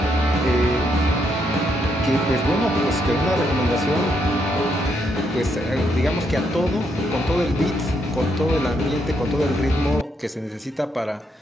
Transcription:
0.02 picked electric bass D2, distorted electric guitar D3 A3 D4, overdriven electric guitar F#3, kick, crash
0.17 distorted electric guitar D3 A3 D4, overdriven electric guitar F#3
0.32 picked electric bass D2, distorted electric guitar D3 A3 D4, overdriven electric guitar F#3, snare, crash
0.47 picked electric bass D2, distorted electric guitar D3 A3 D4, overdriven electric guitar F#3, kick
0.62 picked electric bass D2, distorted electric guitar D3 A3 D4, overdriven electric guitar F#3, kick, crash
0.78 picked electric bass D2, distorted electric guitar D3 A3 D4, overdriven electric guitar F#3, kick
0.92 picked electric bass D2, distorted electric guitar D3 A3 D4, overdriven electric guitar F#3, snare, crash
1.08 picked electric bass B1, distorted electric guitar D3 A3 D4, overdriven electric guitar F#3, kick
1.23 picked electric bass A1, distorted electric guitar A2 E3 A3, overdriven electric guitar C#4 E4, kick, crash
1.38 distorted electric guitar A2 E3 A3, overdriven electric guitar C#4 E4
1.52 picked electric bass A1, distorted electric guitar A2 E3 A3, overdriven electric guitar C#4 E4, snare, crash
1.68 picked electric bass A1, distorted electric guitar A2 E3 A3, overdriven electric guitar C#4 E4, kick
1.82 picked electric bass A1, distorted electric guitar A2 E3 A3, overdriven electric guitar C#4 E4, kick, crash
1.97 picked electric bass A1, distorted electric guitar A2 E3 A3, overdriven electric guitar C#4 E4, kick
2.14 picked electric bass A1, distorted electric guitar A2 E3 A3, overdriven electric guitar C#4 E4, snare, crash
2.28 picked electric bass A1, distorted electric guitar A2 E3 A3, overdriven electric guitar C#4 E4, kick
2.44 picked electric bass G1, distorted electric guitar G2 D3 G3, overdriven electric guitar B3 D4, kick, crash
2.59 distorted electric guitar G2 D3 G3, overdriven electric guitar B3 D4
2.75 picked electric bass G1, distorted electric guitar G2 D3 G3, overdriven electric guitar B3 D4, snare, crash
2.89 picked electric bass G1, distorted electric guitar G2 D3 G3, overdriven electric guitar B3 D4, kick
3.05 picked electric bass G1, distorted electric guitar G2 D3 G3, overdriven electric guitar B3 D4, kick, crash
3.19 picked electric bass G1, distorted electric guitar G2 D3 G3, overdriven electric guitar B3 D4, kick
3.35 picked electric bass G1, distorted electric guitar G2 D3 G3, overdriven electric guitar B3 D4, snare, crash
3.49 picked electric bass G1, distorted electric guitar G2 D3 G3, overdriven electric guitar B3 D4, kick
3.65 picked electric bass G1, distorted electric guitar G2 D3 G3, overdriven electric guitar B3 D4, kick, crash
3.79 distorted electric guitar G2 D3 G3, overdriven electric guitar B3 D4
3.95 picked electric bass G1, distorted electric guitar G2 D3 G3, overdriven electric guitar B3 D4, snare, crash
4.09 picked electric bass G1, distorted electric guitar G2 D3 G3, overdriven electric guitar B3 D4, kick
4.25 picked electric bass G1, distorted electric guitar G2 D3 G3, overdriven electric guitar B3 D4, kick, snare
4.39 picked electric bass G1, distorted electric guitar G2 D3 G3, overdriven electric guitar B3 D4
4.54 picked electric bass G1, distorted electric guitar G2 D3 G3, overdriven electric guitar B3 D4, snare
4.69 picked electric bass G1, distorted electric guitar G2 D3 G3, overdriven electric guitar B3 D4, snare
4.85 picked electric bass A1, distorted electric guitar A2 E3 A3, kick, crash
5.00 picked electric bass A1, distorted electric guitar A2 E3, open hi-hat
5.08 kick
5.15 picked electric bass A1, distorted electric guitar A2 E3, snare, open hi-hat
5.31 picked electric bass A1, distorted electric guitar A2 E3, open hi-hat
5.45 picked electric bass A1, distorted electric guitar A2 E3, kick, open hi-hat
5.61 picked electric bass A1, distorted electric guitar A2 E3, open hi-hat
5.76 picked electric bass E2, distorted electric guitar A2 E3, snare, open hi-hat
5.90 picked electric bass E2, distorted electric guitar A2 E3, open hi-hat
6.05 picked electric bass A1, distorted electric guitar A2 E3 A3, kick, open hi-hat
6.21 picked electric bass A1, distorted electric guitar A2 E3, open hi-hat
6.29 kick
6.35 picked electric bass A1, distorted electric guitar A2 E3, snare, open hi-hat
6.51 picked electric bass A1, distorted electric guitar A2 E3, open hi-hat
6.66 picked electric bass A1, distorted electric guitar A2 E3, kick, open hi-hat
6.81 picked electric bass A1, distorted electric guitar A2 E3, open hi-hat
6.95 picked electric bass A#1, distorted electric guitar A2 E3, snare, open hi-hat
7.10 picked electric bass B1, distorted electric guitar G2 D3 G3, open hi-hat
7.25 picked electric bass B1, distorted electric guitar G2 D3 G3, kick, open hi-hat
7.41 distorted electric guitar G2 D3, open hi-hat
7.45 picked electric bass B1
7.51 kick
7.56 picked electric bass B1, distorted electric guitar G2 D3, snare, open hi-hat
7.72 picked electric bass B1, distorted electric guitar G2 D3, open hi-hat
7.87 picked electric bass B1, distorted electric guitar G2 D3, kick, open hi-hat
8.03 picked electric bass B1, distorted electric guitar G2 D3, open hi-hat
8.18 picked electric bass F#2, distorted electric guitar G2 D3, snare, open hi-hat
8.34 picked electric bass F#2, distorted electric guitar G2 D3, open hi-hat
8.48 picked electric bass B1, distorted electric guitar G2 D3 G3, kick, open hi-hat
8.64 picked electric bass B1, distorted electric guitar G2 D3, open hi-hat
8.72 kick
8.79 picked electric bass B1, distorted electric guitar G2 D3, snare, open hi-hat
8.95 picked electric bass B1, distorted electric guitar G2 D3, open hi-hat
9.10 picked electric bass B1, distorted electric guitar G2 D3, kick, open hi-hat
9.25 picked electric bass B1, distorted electric guitar G2 D3, open hi-hat
9.40 picked electric bass F#2, distorted electric guitar G2 D3, snare, open hi-hat
9.54 picked electric bass C#2, distorted electric guitar G2 D3, open hi-hat
9.69 picked electric bass D2, distorted electric guitar D3 A3 D4, kick, open hi-hat
9.84 picked electric bass D2, distorted electric guitar D3 A3, open hi-hat
9.93 kick

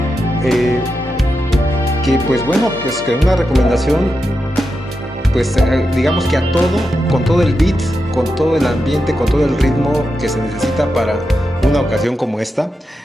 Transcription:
Already playing: fingered electric bass D2, upright piano D3 C4 F4 A4 D5, tonewheel organ F3 C4 D4 A4, string section A3 C4 F4
0.17 fingered electric bass A1, closed hi-hat
0.21 string section G4
0.52 string section C4, snare, clap, closed hi-hat
0.56 string section G4
0.86 closed hi-hat
1.19 fingered electric bass C2, kick, closed hi-hat
1.23 string section F4
1.51 fingered electric bass D2, upright piano D3 A#3 F4, tonewheel organ G3 D4 F4 A4, string section A#3, kick, closed hi-hat
1.55 upright piano G4 D5, string section G4, tonewheel organ A#4
1.87 closed hi-hat
2.20 fingered electric bass A1, closed hi-hat
2.25 string section A#4
2.54 string section F4 A#4, snare, clap, closed hi-hat
2.58 string section D5
2.88 closed hi-hat
3.22 fingered electric bass A#1, kick, closed hi-hat
3.51 upright piano C3 C4 G4, closed hi-hat
3.56 fingered electric bass C2, tonewheel organ G3 C4 E4 A#4, upright piano A#4 D#5, kick
3.65 upright piano E5
3.90 closed hi-hat
4.23 fingered electric bass G1, closed hi-hat
4.57 snare, clap, closed hi-hat
4.91 closed hi-hat
5.25 fingered electric bass G1, kick, closed hi-hat
5.54 upright piano C4 F4
5.58 fingered electric bass F1, tonewheel organ F3 C4 A4 E5, upright piano A4 E5, kick, closed hi-hat
5.93 closed hi-hat
6.07 clean electric guitar G4
6.25 fingered electric bass E1, clean electric guitar A4, closed hi-hat
6.42 clean electric guitar F4
6.58 snare, clap
6.77 snare
6.93 high tom
7.10 mid tom
7.26 fingered electric bass G1, mid tom
7.43 floor tom
7.59 fingered electric bass F1, upright piano E3 G3 A3, tonewheel organ E3 C4 E4 A4, analog synth pad C5 A5 C6 E6, kick, closed hi-hat
7.93 closed hi-hat
8.21 upright piano F#4
8.26 upright piano G4, closed hi-hat
8.60 fingered electric bass F1, upright piano D#3 G3 A3 A4, tonewheel organ F3 C4 D#4 G4, analog synth pad D#6, snare, closed hi-hat
8.68 tonewheel organ A4
8.94 upright piano G4, closed hi-hat
9.11 upright piano F4
9.27 fingered electric bass A1, upright piano G4, kick, closed hi-hat
9.60 fingered electric bass A#1, upright piano D3 A3 C4 F4, tonewheel organ F3 A3 C#4 A4, analog synth pad F5 D6, kick, closed hi-hat
9.68 tonewheel organ D4
9.94 closed hi-hat
10.27 upright piano A4, closed hi-hat
10.61 fingered electric bass F1, upright piano C5, snare, closed hi-hat
10.92 upright piano A4 A#4, closed hi-hat
11.11 upright piano A4
11.28 fingered electric bass F1, upright piano C5, kick, closed hi-hat
11.61 fingered electric bass G1, tonewheel organ F3 B3 D4 G4, upright piano F3 A3 B3 D5, analog synth pad F5 G5 B5, kick, closed hi-hat
11.95 upright piano C5, closed hi-hat

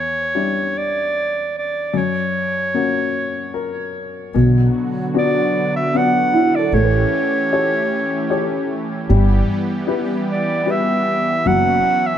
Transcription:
Already playing: upright piano E2, clarinet C#5
0.35 upright piano G3 D4 E4
0.78 clarinet D5
1.58 clarinet D5
1.94 upright piano F#2
1.98 clarinet C#5
2.74 upright piano A#3 C#4 F#4
3.54 upright piano A#4
4.33 upright bass B1, upright piano B2, analog synth pad D3 F#3 B3 F#4
5.14 upright piano B3 D4 F#4, harp F#4
5.19 clarinet D5
5.76 clarinet E5
5.94 upright piano B3 D4 F#4, clarinet F#5
6.34 harp E4
6.55 harp A4, clarinet D5
6.71 upright bass A1, analog synth pad E3 A3 C#4 G4, upright piano A3, clarinet C#5
6.83 harp B4
7.53 upright piano G4 A4 C#5
8.30 upright piano G4 A4 C#5
9.08 upright bass G1, analog synth pad G3 B3 G4, upright piano G3
9.87 upright piano E4 G4 B4
10.32 clarinet D5
10.66 upright piano E4 G4 B4
10.71 clarinet E5
11.45 upright bass F#1, upright piano F#3, analog synth pad C#4 F#4, clarinet F#5
12.07 clarinet E5

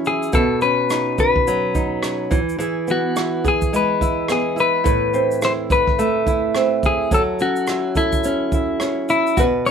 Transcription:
Already playing: nylon-string guitar E3 F#3 C#4 A4
0.05 nylon-string guitar E4, clean electric guitar G#4, shaker
0.23 shaker
0.33 nylon-string guitar B2 B4, clean electric guitar A4, kick, shaker
0.61 nylon-string guitar C#4, clean electric guitar B4, shaker
0.90 nylon-string guitar D#4, cross-stick, shaker
1.18 nylon-string guitar B4, clean electric guitar B4, kick, shaker
1.36 kick
1.47 nylon-string guitar F#3, shaker
1.75 nylon-string guitar D#4, kick, shaker
2.02 nylon-string guitar C#4, cross-stick, shaker
2.31 nylon-string guitar E3, kick, shaker
2.49 shaker
2.59 nylon-string guitar E3 G#4, shaker
2.88 nylon-string guitar B3, clean electric guitar F#4, shaker
3.16 nylon-string guitar E4, cross-stick, shaker
3.44 nylon-string guitar G#4, clean electric guitar G#4, kick, shaker
3.62 kick, shaker
3.73 nylon-string guitar G#3, clean electric guitar B4, shaker
4.01 nylon-string guitar E4, kick, shaker
4.28 nylon-string guitar B3, clean electric guitar G#4, cross-stick, shaker
4.56 nylon-string guitar E4, shaker
4.60 clean electric guitar B4
4.84 nylon-string guitar A2 B4, kick, shaker
5.14 nylon-string guitar C4, shaker
5.31 shaker
5.42 nylon-string guitar E4, clean electric guitar C5, cross-stick, shaker
5.70 nylon-string guitar B4, clean electric guitar B4, kick, shaker
5.87 kick, cross-stick
5.99 nylon-string guitar A3, shaker
6.27 nylon-string guitar E4, kick, shaker
6.55 nylon-string guitar C4, cross-stick, shaker
6.83 nylon-string guitar E4, clean electric guitar G#4, kick, shaker
7.11 nylon-string guitar F#3 A4, clean electric guitar A4, kick, shaker
7.39 nylon-string guitar C#4, clean electric guitar F#4, shaker
7.56 shaker
7.67 nylon-string guitar E4, cross-stick, shaker
7.95 clean electric guitar E4, nylon-string guitar A4, kick, shaker
8.12 kick, shaker
8.24 nylon-string guitar C#4, shaker
8.52 nylon-string guitar E4, kick, shaker
8.80 nylon-string guitar C#4, cross-stick, shaker
9.09 nylon-string guitar E4, clean electric guitar E4, shaker
9.27 shaker
9.37 nylon-string guitar B2 B4, clean electric guitar F#4, kick, shaker
9.66 nylon-string guitar C#4, clean electric guitar C#5, shaker

